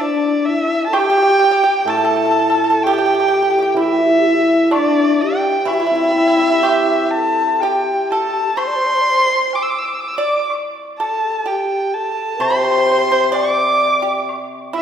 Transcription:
0.00 0.89 D4 medium
0.00 0.51 D4 medium
0.00 0.47 D5 medium
0.45 0.86 E5 medium
0.49 0.88 E4 medium
0.86 0.98 A4 medium
0.86 0.95 A5 medium
0.93 0.98 G4 medium
0.93 1.63 G4 medium
0.93 1.92 G5 loud
0.93 high woodblock medium
1.00 1.07 G4 medium
1.10 1.16 G4 medium
1.17 1.21 G4 soft
1.22 1.28 G4 medium
1.30 1.37 G4 soft
1.39 1.43 G4 medium
1.44 1.50 G4 soft
1.51 1.59 G4 medium
1.64 1.86 G4 medium
1.85 4.71 A2 medium
1.85 1.95 A4 medium
1.85 high woodblock soft
1.85 low woodblock soft
1.90 2.87 A4 medium
1.90 2.84 A5 medium
1.97 2.03 A4 medium
2.05 2.10 A4 medium
2.11 2.15 A4 soft
2.16 2.24 A4 soft
2.25 2.30 A4 soft
2.31 2.38 A4 soft
2.39 2.46 A4 soft
2.50 2.55 A4 soft
2.56 2.62 A4 soft
2.64 2.69 A4 medium
2.70 2.76 A4 medium
2.83 3.82 G4 medium
2.83 2.92 G4 medium
2.83 3.72 G5 loud
2.83 high woodblock soft
2.93 2.97 G4 medium
2.98 3.05 G4 medium
3.06 3.12 G4 medium
3.14 3.19 G4 soft
3.20 3.27 G4 soft
3.28 3.33 G4 soft
3.34 3.41 G4 soft
3.43 3.49 G4 soft
3.50 3.57 G4 soft
3.59 3.61 G4 medium
3.59 3.70 G4 soft
3.72 5.64 E3 medium
3.72 3.81 G5 medium
3.77 4.69 E4 medium
3.77 3.87 E4 medium
3.77 4.73 E5 medium
3.85 3.94 G4 medium
3.93 4.03 E4 medium
4.01 4.09 G4 medium
4.08 4.20 E4 medium
4.18 4.28 G4 medium
4.27 4.36 E4 medium
4.35 4.43 G4 medium
4.41 4.77 E4 medium
4.71 5.64 D4 medium
4.71 5.23 D5 medium
4.71 high woodblock medium
4.76 5.24 D4 medium
5.21 5.73 G4 medium
5.21 5.69 G5 medium
5.65 8.57 E3 medium
5.65 5.72 E4 medium
5.65 7.13 E5 medium
5.65 high woodblock soft
5.65 low woodblock soft
5.71 6.87 E4 medium
5.71 5.79 E4 soft
5.80 5.85 E4 medium
5.87 5.94 E4 soft
5.91 7.85 C4 soft
5.95 6.02 E4 soft
6.04 6.10 E4 soft
6.11 6.17 E4 soft
6.16 8.10 E4 soft
6.16 6.26 E4 soft
6.27 6.35 E4 soft
6.37 6.40 E4 soft
6.37 8.35 G4 soft
6.41 6.49 E4 medium
6.51 6.58 E4 soft
6.63 7.57 G4 medium
6.63 8.58 C5 soft
6.63 high woodblock soft
7.11 7.63 A5 medium
7.16 7.62 A4 medium
7.60 8.57 G4 medium
7.60 8.08 G4 medium
7.60 8.13 G5 medium
7.60 low woodblock soft
8.11 8.56 A4 medium
8.11 8.60 A5 medium
8.57 9.50 C5 medium
8.57 8.69 C5 medium
8.57 9.57 C6 loud
8.57 high woodblock medium
8.67 8.77 D5 medium
8.76 8.87 C5 medium
8.86 8.96 D5 medium
8.95 9.03 C5 medium
9.01 9.11 D5 medium
9.10 9.32 C5 medium
9.33 9.54 C5 medium
9.53 9.64 D6 medium
9.53 high woodblock soft
9.53 low woodblock soft
9.63 9.72 E6 medium
9.70 9.81 D6 medium
9.79 9.87 E6 medium
9.85 9.96 D6 medium
9.94 10.02 E6 medium
10.01 10.10 D6 medium
10.08 10.18 E6 medium
10.16 10.48 D5 medium
10.16 10.49 D5 medium
10.16 10.49 D6 medium
10.50 high woodblock soft
10.99 11.28 A4 medium
10.99 11.44 A4 medium
10.99 11.49 A5 medium
11.28 11.44 G4 medium
11.46 12.37 G4 medium
11.46 11.96 G4 medium
11.46 11.96 G5 medium
11.94 12.43 A4 medium
11.94 12.43 A5 medium
12.39 14.82 C3 medium
12.39 12.47 C5 medium
12.39 13.10 C5 medium
12.39 13.37 C6 loud
12.39 high woodblock medium
12.50 12.54 C5 medium
12.56 12.63 C5 medium
12.64 12.70 C5 soft
12.71 12.77 C5 soft
12.78 12.85 C5 soft
12.86 12.90 C5 medium
12.91 12.97 C5 soft
12.98 13.06 C5 medium
13.11 13.36 C5 medium
13.11 13.31 C5 medium
13.32 14.00 D5 medium
13.32 14.29 D5 medium
13.32 14.29 D6 medium
13.32 high woodblock soft
13.32 low woodblock soft
14.02 14.26 G4 medium
14.29 high woodblock soft
14.73 14.82 E4 medium
14.73 14.82 E5 medium

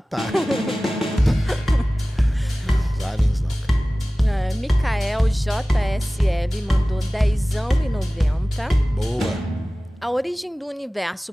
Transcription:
0.17 snare medium
0.34 snare medium
0.51 snare medium
0.67 snare medium
0.84 snare loud
1.01 snare loud
1.17 kick loud
1.17 crash medium
1.17 cabasa soft
1.49 cross-stick medium
1.49 closed hi-hat medium
1.49 cabasa medium
1.68 kick loud
1.68 cross-stick loud
1.68 closed hi-hat medium
1.68 cabasa medium
1.99 closed hi-hat medium
1.99 cabasa medium
2.19 kick loud
2.19 closed hi-hat medium
2.19 cabasa soft
2.49 closed hi-hat medium
2.49 cabasa medium
2.69 kick medium
2.69 cross-stick loud
2.69 closed hi-hat medium
2.69 cabasa medium
3.00 closed hi-hat medium
3.00 cabasa medium
3.18 kick loud
3.18 closed hi-hat medium
3.18 cabasa soft
3.50 closed hi-hat medium
3.50 cabasa medium
3.69 kick loud
3.69 cross-stick loud
3.69 closed hi-hat medium
3.69 cabasa soft
4.00 closed hi-hat medium
4.00 cabasa medium
4.19 kick loud
4.19 closed hi-hat medium
4.19 cabasa soft
4.50 closed hi-hat medium
4.50 cabasa medium
4.70 kick loud
4.70 cross-stick loud
4.70 closed hi-hat medium
4.70 cabasa medium
5.01 closed hi-hat loud
5.01 cabasa loud
5.19 kick loud
5.19 closed hi-hat medium
5.19 cabasa soft
5.50 closed hi-hat loud
5.50 cabasa medium
5.69 kick loud
5.69 cross-stick loud
5.69 closed hi-hat medium
5.69 cabasa soft
6.01 closed hi-hat medium
6.01 cabasa medium
6.20 kick loud
6.20 cross-stick medium
6.20 closed hi-hat medium
6.20 cabasa soft
6.51 closed hi-hat medium
6.51 cabasa medium
6.70 kick loud
6.70 cross-stick medium
6.70 closed hi-hat medium
6.70 cabasa medium
7.01 closed hi-hat medium
7.01 cabasa medium
7.19 kick loud
7.19 closed hi-hat medium
7.19 cabasa soft
7.51 closed hi-hat medium
7.51 cabasa medium
7.70 kick loud
7.70 cross-stick loud
7.70 closed hi-hat medium
7.70 cabasa medium
8.01 closed hi-hat medium
8.01 cabasa medium
8.20 kick loud
8.20 cross-stick medium
8.20 closed hi-hat medium
8.20 cabasa soft
8.51 closed hi-hat medium
8.51 cabasa medium
8.70 kick loud
8.70 cross-stick medium
8.70 closed hi-hat medium
8.70 cabasa medium
9.01 closed hi-hat medium
9.01 cabasa medium
9.21 snare loud
9.21 floor tom loud
9.21 ride bell medium
9.21 cabasa medium

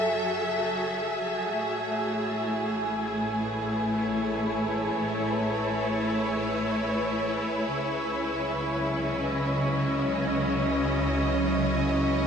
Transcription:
0.00 1.49 F#1 medium
0.00 1.54 F#3 medium
0.00 2.86 F#4 medium
0.00 9.85 G#4 medium
0.00 1.53 A4 medium
0.00 7.71 C#5 medium
0.00 3.12 E5 medium
0.00 7.70 C#6 medium
1.53 7.70 A1 medium
1.53 7.74 A3 medium
1.95 12.26 E4 medium
2.99 12.26 B4 medium
3.70 9.67 C#5 medium
7.71 12.26 C#2 medium
7.71 12.26 C#3 medium
7.71 12.26 F#3 medium
7.71 12.26 C#4 medium
7.71 12.26 C#5 medium
7.71 12.26 C#6 soft
8.12 12.26 C#4 medium
8.98 12.26 D#5 medium

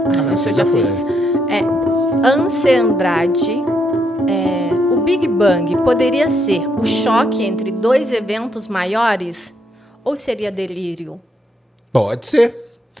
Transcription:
0.05 0.26 C#4 medium
0.31 0.52 D4 medium
0.57 0.78 F4 medium
0.83 1.04 D4 medium
1.09 1.30 F4 medium
1.34 1.55 D4 medium
1.60 1.81 E4 medium
1.86 2.07 E4 medium
2.12 2.33 C#4 medium
2.38 2.59 D4 medium
2.64 2.85 F4 medium
2.89 3.10 D4 medium
3.15 3.36 F4 medium
3.42 3.62 D4 medium
3.67 3.88 E4 medium
3.93 4.14 E4 medium
4.19 4.40 C#4 medium
4.45 4.66 D4 medium
4.71 4.92 F4 medium
4.97 5.18 D4 medium
5.22 5.43 F4 medium
5.48 5.69 D4 medium
5.74 5.95 E4 medium
6.00 6.21 E4 medium
6.26 6.47 C#4 medium
6.51 6.72 D4 medium
6.77 10.35 A3 medium
6.81 10.39 C#4 medium
6.85 10.43 E4 medium
6.89 10.47 A4 medium

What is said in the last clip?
Ah, não, esse eu já foi, fiz. É, Anse Andrade. É, o Big Bang poderia ser o choque entre dois eventos maiores? Ou seria delírio? Pode ser.